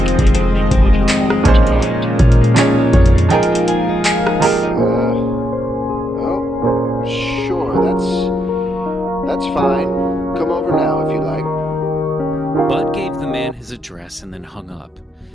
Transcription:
Already playing: 808-style bass F1, clean electric guitar F2 D#3 G#3 C4, analog synth pad F3 G#3 C4 D#5, grand piano F3 C4 G4 G#4 C5 D#5
0.08 closed hi-hat
0.19 808-style bass F1, clean electric guitar G#3, kick, closed hi-hat
0.27 closed hi-hat
0.34 clean electric guitar F2 C4, closed hi-hat
0.56 clean electric guitar D#3
0.71 808-style bass F1, clean electric guitar C4, kick, closed hi-hat
0.93 clean electric guitar G#3
1.08 clean electric guitar C4, clap, closed hi-hat
1.30 clean electric guitar G#3, cross-stick
1.44 808-style bass A#1, grand piano A#2 F3 C#4 D#4 G#4, clean electric guitar A#2, analog synth pad A#3 C#4 A#4, kick, closed hi-hat
1.48 grand piano C5
1.67 clean electric guitar G#3, closed hi-hat
1.82 clean electric guitar A#2 C#4, closed hi-hat
2.04 clean electric guitar D#3
2.19 808-style bass A#2, clean electric guitar C#4, kick, closed hi-hat
2.32 closed hi-hat
2.41 clean electric guitar G#3, closed hi-hat
2.54 grand piano A#2 F3 C#4 D#4 G#4, clean electric guitar C#4, clap, closed hi-hat
2.59 grand piano C#5
2.78 clean electric guitar G#3
2.93 808-style bass F2, clean electric guitar D#3, grand piano C#5, kick, closed hi-hat
3.06 closed hi-hat
3.15 clean electric guitar G#3, closed hi-hat
3.29 grand piano F3 D#4 G#4 D#5 G5, clean electric guitar F3 G#4, analog synth pad F3 D#4 A#4 F5, closed hi-hat
3.33 grand piano A#4
3.43 closed hi-hat
3.52 clean electric guitar A#3, closed hi-hat
3.68 clean electric guitar G#4, grand piano G#5, closed hi-hat
3.89 clean electric guitar D#4
4.05 clean electric guitar G#4, grand piano G#5, clap, closed hi-hat
4.26 clean electric guitar D#4, cross-stick
4.40 grand piano F3 D#4 G4 G#4 A#5, clean electric guitar A#3, open hi-hat
4.44 grand piano A#4
4.63 clean electric guitar D#4
4.77 grand piano A#2 A#3 C#4 G#4, clean electric guitar A#3 C5, analog synth pad C#4 A#4 G#5 C6
4.81 grand piano C5
5.16 clean electric guitar G#4
5.53 clean electric guitar C5
5.90 clean electric guitar G#4
6.27 clean electric guitar C#4
6.62 grand piano A#2 A#3 C#4 G#4, clean electric guitar A#4
6.66 grand piano C5
6.85 clean electric guitar C5
7.01 clean electric guitar C#4
7.38 clean electric guitar G#4
7.73 grand piano F#3 C#4 F4 G#4, clean electric guitar F#3 A#4, analog synth pad F5 A#5 C#6
7.78 grand piano A#4
8.12 clean electric guitar F4
8.49 clean electric guitar A#4
8.86 clean electric guitar D#4
9.08 clean electric guitar F4
9.23 clean electric guitar C#4
9.58 grand piano F#3 C#4 F4 G#4, clean electric guitar G#4
9.63 grand piano C#5
9.82 clean electric guitar A#4
9.97 clean electric guitar C#4
10.34 clean electric guitar F4
10.69 grand piano D#3 C#4 F4 G4, clean electric guitar D#3 A#4, analog synth pad D#5 G5
10.74 grand piano D#5
11.09 clean electric guitar G4
11.46 clean electric guitar A#4
11.83 clean electric guitar G4
12.20 clean electric guitar C#4
12.54 grand piano D#3 C#4 F4 G4, clean electric guitar A#4
12.59 grand piano F5
12.94 clean electric guitar C#4
13.31 clean electric guitar G4

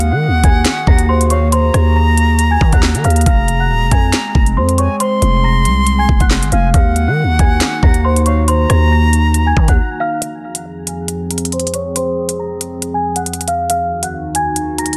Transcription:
Already playing: 808-style bass D#2, ambient pad D#3 A#3 F#4 G#4, flute F#5, celesta F6
0.00 closed hi-hat
0.12 808-style bass D#3, celesta F#5 F#6
0.28 808-style bass D#2
0.44 808-style bass D#2, celesta G#5 G#6, kick, closed hi-hat
0.65 snare, clap, closed hi-hat
0.87 808-style bass D#2, celesta A#5 A#6, kick
0.98 closed hi-hat
1.09 celesta C5 C6
1.21 closed hi-hat
1.30 celesta C#5 C#6, flute F5, closed hi-hat
1.52 celesta C5 C6, flute A#5, closed hi-hat
1.74 808-style bass D#2, cross-stick, closed hi-hat
1.96 celesta A#5 A#6
2.17 closed hi-hat
2.39 closed hi-hat
2.51 celesta G#5 G#6
2.61 808-style bass D#3, kick
2.72 808-style bass D#2, celesta F#5 F#6, kick, closed hi-hat
2.83 snare, clap
2.94 808-style bass D#3, closed hi-hat
3.04 808-style bass D#2, celesta F5 F6, closed hi-hat, open hi-hat
3.10 closed hi-hat
3.16 closed hi-hat
3.21 closed hi-hat
3.26 808-style bass F1, ambient pad G#3 C4, celesta F5 F6, flute A#5, kick, closed hi-hat
3.48 closed hi-hat
3.60 celesta F#5 F#6
3.70 808-style bass D#1
3.81 808-style bass F1
3.91 808-style bass F2, celesta G#5 G#6, kick, closed hi-hat
4.13 snare, clap, closed hi-hat
4.35 808-style bass F1, celesta A#5 A#6, kick
4.46 closed hi-hat
4.57 808-style bass F2, celesta C5 C6
4.69 closed hi-hat
4.78 celesta C#5 C#6, flute G#5, closed hi-hat
5.00 celesta C5 C6, flute C6, closed hi-hat
5.22 808-style bass F1, closed hi-hat
5.44 celesta A#5 A#6
5.65 808-style bass C2, closed hi-hat
5.87 closed hi-hat
5.99 celesta G#5 G#6
6.09 808-style bass F1, kick
6.20 808-style bass F1, celesta F#5 F#6, kick, closed hi-hat
6.31 snare, clap
6.42 808-style bass G#1, closed hi-hat
6.52 808-style bass F1, celesta F5 F6, flute G#5, closed hi-hat
6.74 808-style bass D#2, ambient pad D#3 A#3 D#4 F#4, celesta F5 F6, flute F#5, kick, closed hi-hat
6.96 closed hi-hat
7.07 808-style bass D#3, celesta F#5 F#6
7.23 808-style bass D#2
7.39 808-style bass D#2, celesta G#5 G#6, kick, closed hi-hat
7.60 snare, clap, closed hi-hat
7.83 808-style bass D#2, celesta A#5 A#6, kick
7.94 closed hi-hat
8.05 celesta C5 C6
8.16 closed hi-hat
8.26 celesta C#5 C#6, flute F5, closed hi-hat
8.48 celesta C5 C6, flute A#5, closed hi-hat
8.70 808-style bass D#2, cross-stick, closed hi-hat
8.92 celesta A#5 A#6
9.13 closed hi-hat
9.34 closed hi-hat
9.47 celesta G#5 G#6
9.57 808-style bass D#3, kick
9.68 808-style bass D#2, celesta F#5 F#6, kick, closed hi-hat
10.00 celesta F5 F6
10.22 ambient pad F2 F3 C4 G#4, closed hi-hat
10.55 celesta F#5 F#6, closed hi-hat
10.87 celesta G#5 G#6, closed hi-hat
11.08 closed hi-hat
11.31 celesta A#5 A#6, closed hi-hat
11.38 closed hi-hat
11.45 closed hi-hat
11.52 celesta C5 C6, closed hi-hat
11.60 closed hi-hat
11.67 closed hi-hat
11.74 celesta C#5 C#6, closed hi-hat
11.96 celesta C5 C6, closed hi-hat
12.29 closed hi-hat
12.39 celesta A#5 A#6
12.61 closed hi-hat
12.82 closed hi-hat
12.94 celesta G#5 G#6
13.16 celesta F#5 F#6, closed hi-hat
13.26 closed hi-hat
13.33 closed hi-hat
13.41 closed hi-hat
13.48 celesta F5 F6, closed hi-hat
13.70 ambient pad D#2 D#3 D#4 F#4, celesta F5 F6, closed hi-hat
14.03 celesta F#5 F#6, closed hi-hat
14.35 celesta G#5 G#6, closed hi-hat
14.56 closed hi-hat
14.78 celesta A#5 A#6, closed hi-hat
14.86 closed hi-hat
14.93 closed hi-hat

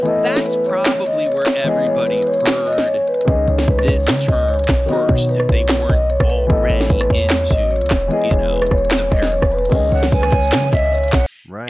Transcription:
0.02 grand piano E3 A3 B3 E4, vibraphone D#5, closed hi-hat
0.08 grand piano A4
0.25 vibraphone C#5, closed hi-hat
0.36 snare
0.46 vibraphone B4, closed hi-hat
0.66 vibraphone C#5, open hi-hat
0.86 snare, clap, closed hi-hat
1.06 vibraphone D#5, closed hi-hat
1.26 vibraphone C#5, closed hi-hat
1.32 closed hi-hat
1.37 closed hi-hat
1.42 closed hi-hat
1.46 snare, clap, open hi-hat
1.64 grand piano E3 G#3 B3 E4, vibraphone D#5, closed hi-hat
1.69 grand piano G#4
1.87 vibraphone C#5, closed hi-hat
2.07 vibraphone B4, closed hi-hat
2.12 closed hi-hat
2.18 closed hi-hat
2.22 closed hi-hat
2.27 vibraphone C#5, closed hi-hat
2.34 closed hi-hat
2.40 closed hi-hat
2.47 snare, clap, closed hi-hat
2.67 vibraphone D#5, closed hi-hat
2.73 closed hi-hat
2.78 snare, closed hi-hat
2.83 closed hi-hat
2.87 vibraphone C#5, closed hi-hat
3.08 vibraphone B4, closed hi-hat, open hi-hat
3.14 closed hi-hat
3.21 closed hi-hat
3.25 808-style bass C#2, grand piano D#3 G#3 C#4 D#4, vibraphone D#5, kick, closed hi-hat
3.30 grand piano G#4
3.48 808-style bass C#2, vibraphone C#5, closed hi-hat
3.59 snare
3.68 808-style bass C#2, vibraphone B4, kick, closed hi-hat
3.79 cross-stick
3.88 808-style bass C#2, vibraphone C#5, kick, open hi-hat
4.08 808-style bass C#3, snare, clap, closed hi-hat
4.28 808-style bass C#2, vibraphone D#5, kick, closed hi-hat
4.48 vibraphone C#5, closed hi-hat
4.54 closed hi-hat
4.59 closed hi-hat
4.64 closed hi-hat
4.68 808-style bass B1, kick, snare, clap
4.86 grand piano D#3 F#3 B3 D#4, vibraphone D#5, closed hi-hat
4.91 grand piano F#4
5.09 808-style bass B2, vibraphone C#5, kick, closed hi-hat
5.29 vibraphone B4, closed hi-hat
5.40 cross-stick, closed hi-hat
5.49 808-style bass B1, vibraphone C#5, kick, closed hi-hat
5.69 snare, clap, closed hi-hat
5.89 808-style bass B1, vibraphone D#5, kick, closed hi-hat
6.10 vibraphone C#5, closed hi-hat
6.20 808-style bass B1, kick, cross-stick
6.30 vibraphone B4, closed hi-hat
6.47 808-style bass A1, grand piano E3 A3 B3 E4, vibraphone D#5, kick, closed hi-hat
6.52 grand piano A4
6.70 808-style bass A1, vibraphone C#5, closed hi-hat
6.81 snare
6.90 808-style bass A1, vibraphone B4, kick, closed hi-hat
7.01 cross-stick
7.10 808-style bass E2, vibraphone C#5, kick, open hi-hat
7.30 snare, clap, closed hi-hat
7.51 808-style bass A1, vibraphone D#5, kick, closed hi-hat
7.71 vibraphone C#5, closed hi-hat
7.76 closed hi-hat
7.81 808-style bass C#2, closed hi-hat
7.86 closed hi-hat
7.90 808-style bass E1, kick, snare, clap, open hi-hat
8.08 grand piano E3 G#3 B3 E4, vibraphone D#5, closed hi-hat
8.13 grand piano G#4
8.31 808-style bass E1, vibraphone C#5, kick, closed hi-hat
8.51 vibraphone B4, closed hi-hat
8.57 closed hi-hat
8.62 cross-stick, closed hi-hat
8.67 closed hi-hat
8.71 808-style bass E1, vibraphone C#5, kick, cross-stick, closed hi-hat
8.78 closed hi-hat
8.85 closed hi-hat
8.91 snare, clap, closed hi-hat
9.12 808-style bass E1, vibraphone D#5, kick, closed hi-hat
9.17 closed hi-hat
9.22 snare, closed hi-hat
9.27 closed hi-hat
9.32 vibraphone C#5, closed hi-hat
9.42 808-style bass E1, kick, cross-stick
9.52 vibraphone B4, closed hi-hat, open hi-hat
9.59 closed hi-hat
9.65 closed hi-hat
9.69 808-style bass C#2, grand piano D#3 G#3 C#4, vibraphone D#5, kick, closed hi-hat, crash
9.75 grand piano G#4
9.92 808-style bass C#2, vibraphone C#5, flute F#5, closed hi-hat
10.03 snare
10.12 808-style bass C#2, vibraphone B4, flute G#5, kick, closed hi-hat
10.23 cross-stick
10.32 808-style bass C#2, vibraphone C#5, kick, open hi-hat
10.52 808-style bass C#3, snare, clap, closed hi-hat
10.72 808-style bass C#2, vibraphone D#5, flute E5, kick, closed hi-hat
10.93 vibraphone C#5, closed hi-hat
10.98 closed hi-hat
11.04 closed hi-hat
11.08 closed hi-hat
11.13 808-style bass B1, flute F#5, kick, snare, clap, open hi-hat

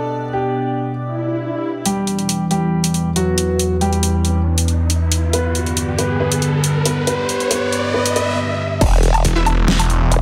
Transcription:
Already playing: ambient pad B2 B3 D4 G4 D5, grand piano A4
0.33 grand piano G4
0.99 swell
1.85 ambient pad E2 E3 B3 E4 B4, grand piano G3 G4, closed hi-hat, riser
2.07 closed hi-hat
2.19 closed hi-hat
2.29 closed hi-hat
2.51 grand piano G3 G4, closed hi-hat
2.84 closed hi-hat
2.94 closed hi-hat
3.16 grand piano F#3 F#4, closed hi-hat
3.38 open hi-hat
3.59 closed hi-hat
3.81 grand piano G3 G4, closed hi-hat
3.93 closed hi-hat
4.03 closed hi-hat
4.25 closed hi-hat
4.58 closed hi-hat
4.68 closed hi-hat
4.90 closed hi-hat
5.12 open hi-hat
5.33 ambient pad G2 D3 B3 G4 D5, grand piano B3 B4, closed hi-hat
5.55 closed hi-hat
5.66 closed hi-hat
5.77 closed hi-hat
5.99 grand piano B3 B4, closed hi-hat
6.20 grand piano B3 B4
6.32 closed hi-hat
6.42 closed hi-hat
6.64 closed hi-hat
6.85 grand piano B3 B4, open hi-hat
7.07 grand piano B3 B4, closed hi-hat
7.29 closed hi-hat
7.40 closed hi-hat
7.51 grand piano B3 B4, closed hi-hat
7.72 closed hi-hat
7.94 grand piano B3 B4
8.06 closed hi-hat
8.16 grand piano B3 B4, closed hi-hat
8.81 wobble bass E1, ambient pad E3 B3 E4, kick, closed hi-hat, crash, low woodblock
9.03 closed hi-hat
9.14 closed hi-hat, low woodblock
9.25 detuned saw bass E1, closed hi-hat
9.36 synth stab E4 B4 E5
9.46 closed hi-hat, low woodblock
9.68 detuned saw bass E1, snare
9.79 closed hi-hat, low woodblock
9.90 closed hi-hat
10.12 wobble bass E1, closed hi-hat

